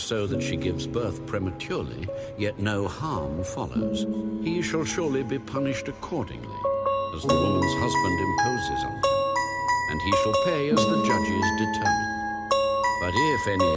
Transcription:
0.28 C#3 B3
0.33 E4 C#5 C#6
0.39 C#5
0.66 B5 B6
0.99 B5 B6
1.42 G#5 G#6
2.07 C#5 C#6
2.40 B5 B6
2.73 B5 B6
3.16 C#5 C#6
3.38 C#5 C#6
3.75 A3 E4
3.81 G#3 C#5 C#6
3.86 C#5
4.14 B5 B6
4.47 A5 A6
4.90 G#5 G#6
5.55 C#5 C#6
5.88 B5 B6
6.21 B5 B6
6.64 C#5 C#6
6.86 C#5 C#6
7.23 C#3 B3
7.29 E4 C#5 C#6
7.34 C#5
7.62 B5 B6
7.95 B5 B6
8.38 G#5 G#6
9.03 C#5 C#6
9.36 B5 B6
9.68 B5 B6
10.12 C#5 C#6
10.34 C#5 C#6
10.71 A3 E4
10.77 G#3 C#5 C#6
10.82 C#5
11.10 B5 B6
11.42 A5 A6
11.85 G#5 G#6
12.51 C#5 C#6
12.84 B5 B6
13.16 B5 B6
13.60 C#5 C#6

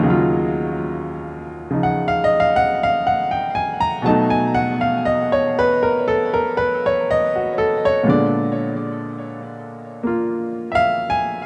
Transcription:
Already playing: D#4 F#4 G#4 A#4 C#5 D#5 F5
0.00 D#2 C#3
0.06 F#3 F4
1.70 C#3 F3 D#4
1.83 F#5
2.08 F5
2.24 D#5
2.40 F5
2.56 F#5
2.83 F5
3.07 F#5
3.31 G5
3.55 G#5
3.80 A#5
4.02 B2 F#3 A3 A5
4.07 D#4
4.30 G#5
4.55 F#5
4.81 F5
5.05 D#5
5.32 C#5
5.59 B4
5.83 A#4
6.08 A4
6.34 A#4
6.57 B4
6.86 C#5
7.11 D#5
7.35 F#4
7.58 A4
7.85 C#5
8.03 A#2 G#3 B3
8.08 D3 D5
10.03 A#3 F4
10.72 E5 F5
11.10 G#5

